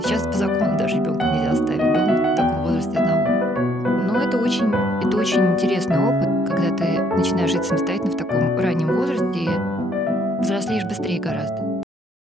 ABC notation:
X:1
M:4/4
L:1/16
Q:1/4=101
K:Edor
V:1 name="Grand piano"
B3 d e4 f4 ^d f e f | g4 e2 d B c2 B2 B3 c | B3 c d4 e4 c2 e c | A3 B c4 d4 B2 c2 |
B3 d e4 f4 e4 |]
V:2 name="Grand piano"
E,,2 [G,B,G]2 [G,B,G]2 [G,B,G]2 ^D,,2 [^D,B,F]2 [D,B,F]2 [D,B,F]2 | E,,2 [G,B,E]2 [G,B,E]2 [G,B,E]2 B,,2 [G,B,E]2 [G,B,E]2 [G,B,E]2 | G,,2 [G,B,F]2 [G,B,F]2 [G,B,F]2 C,2 [G,CE]2 [G,CE]2 [G,CE]2 | F,,2 [A,CE]2 [A,CE]2 [A,CE]2 B,,2 [F,B,F]2 [F,B,F]2 [F,B,F]2 |
G,,2 [G,B,E]2 [G,B,E]2 [G,B,E]2 A,,2 [F,A,D]2 A,,2 [G,A,C]2 |]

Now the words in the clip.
Сейчас по закону даже ребенка нельзя оставить дома в таком возрасте одного. Но это очень, это очень интересный опыт, когда ты начинаешь жить самостоятельно в таком раннем возрасте и взрослеешь быстрее гораздо.